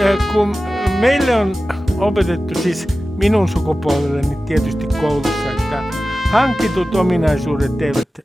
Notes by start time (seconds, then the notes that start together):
Already playing: C#2 F#3 G#3 B3 D#4 E4 F#4 G#4 D#5
0.19 D#2 G#4, kick, clap, closed hi-hat
0.53 F#3 B3 D#4 F#4 G#4, closed hi-hat
0.87 E2, kick, closed hi-hat
1.20 D#2, snare, clap, closed hi-hat
1.54 D#2 B3 D#4 G#4, closed hi-hat
1.86 E2 E3 F#3 G#3 B3 D#4, kick, closed hi-hat
1.90 F#4 G#4
2.21 E2, kick, closed hi-hat
2.54 E3, snare, clap, closed hi-hat
2.89 E2, kick, closed hi-hat
3.21 F#2 F#3 B3 D#4 G#4, kick, closed hi-hat
3.55 E2, kick, closed hi-hat
3.89 E2, snare, clap, closed hi-hat
4.23 G#1 B3 D#4 G#4, kick, closed hi-hat
4.55 A1 A3 C4 E4, kick, closed hi-hat
4.59 E3 A3 C4 E4 C5
4.90 E4, kick, closed hi-hat
5.09 G#1, snare
5.24 G#1 G#4, snare, clap, closed hi-hat
5.57 A1 A4, kick, clap, closed hi-hat
5.90 E3 A3 C5, closed hi-hat
5.94 C4 E4
6.25 B1, kick, closed hi-hat
6.60 A1, snare, clap, closed hi-hat
6.92 B1 A3 B3 D#4 G#4, closed hi-hat
6.96 A3 C#5
7.25 B1 B2 D#3 A3 B3 D#4, kick, closed hi-hat
7.30 G#4
7.60 B1, kick, closed hi-hat
7.94 B2, snare, clap, closed hi-hat